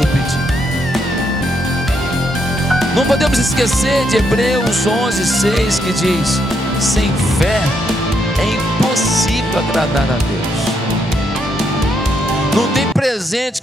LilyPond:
<<
  \new Staff \with { instrumentName = "Lead electric guitar" } { \time 4/4 \key a \minor \tempo 4 = 130 g''4 b''4 a''4 g''4 | f''4 g''8 g''2 r8 | c''4 a''4 g''4. f''8 | e''2. r4 |
e''8 d''4 c''4. c''8 a'8 | a'4 r2. | e''8 d''4 c''4. c''8 a'8 | }
  \new Staff \with { instrumentName = "Clean electric guitar" } { \time 4/4 \key a \minor f8 f'8 g8 f8 g8 f'8 c'8 f'8 | f8 f'8 g8 f8 g8 f'8 c'8 c8 | c8 e'8 g8 e8 g8 e'8 c'8 e'8 | c8 e'8 g8 e8 g8 e'8 c'8 e'8 |
r8 <e a c' e'>8 <e a c' e'>8 r4 <e a c' e'>8 <e a c' e'>8 r8 | r8 <e a c' e'>8 <e a c' e'>8 r4 <e a c' e'>8 <e a c' e'>8 r8 | r8 <g c' d' g'>8 <g c' d' g'>8 r4 <g c' d' g'>8 <g c' d' g'>8 r8 | }
  \new Staff \with { instrumentName = "Distorted electric guitar" } { \clef bass \time 4/4 \key a \minor <f, c f>8 <f, c>8 <f, c>8 <f, c>8 <f, c f>8 <f, c>8 <f, c>8 <f, c>8 | <f, c f>8 <f, c>8 <f, c>8 <f, c>8 <f, c f>8 <f, c>8 <f, c>8 <c g c'>8 | <c g c'>8 <c g>8 <c g>8 <c g>8 <c g c'>8 <c g>8 <c g>8 <c g>8 | <c g c'>8 <c g>8 <c g>8 <c g>8 <c g c'>8 <c g>8 <c g>8 <c g>8 |
<a, e a>4. <a, e a>2~ <a, e a>8 | <a, e a>4. <a, e a>2~ <a, e a>8 | <g, d g>4. <g, d g>2~ <g, d g>8 | }
  \new Staff \with { instrumentName = "Fingered electric bass" } { \clef bass \time 4/4 \key a \minor f,,8 f,,8 f,,4 f,,8 c,8 f,,4 | f,,8 f,,8 f,,8 f,,8 f,,8 f,,8 b,,8 c,8 | c,8 c,8 c,4 c,8 g,8 c,4 | c,8 c,8 c,8 c,8 c,8 c,8 c,8 b,,8 |
a,,8 a,,8 a,,8 a,,8 a,,8 a,,8 a,8 a,,8 | a,,8 a,,8 a,,8 a,,8 a,,8 a,,8 a,8 a,,8 | g,,8 g,,8 g,,8 g,,8 g,,8 g,,8 g,8 e,8 | }
  \new DrumStaff \with { instrumentName = "Drums" } \drummode { \time 4/4 <hho bd>8 hho8 <hho bd>8 hho8 <hho sn>8 hho8 hho8 hho8 | <hho bd>8 hho8 hho8 hho8 <hho sn>8 hho8 <hho bd>8 hho8 | <hho bd>8 hho8 <hho bd>8 hho8 <hho sn>8 hho8 hho8 hho8 | <hho bd>8 hho8 hho8 hho8 <hho sn>8 <hho sn>8 <bd sn>16 tommh16 toml16 tomfh16 |
<cymc bd>8 cymr8 <cymr sn>8 <bd cymr>8 <bd cymr>8 <cymr sn>8 <cymr sn>8 cymr8 | <bd cymr>8 cymr8 <cymr sn>8 <bd cymr>8 <bd cymr>8 cymr8 <cymr sn>8 cymr8 | <bd cymr>8 cymr8 <cymr sn>8 <bd cymr>8 <bd cymr>8 cymr8 <cymr sn>8 cymr8 | }
>>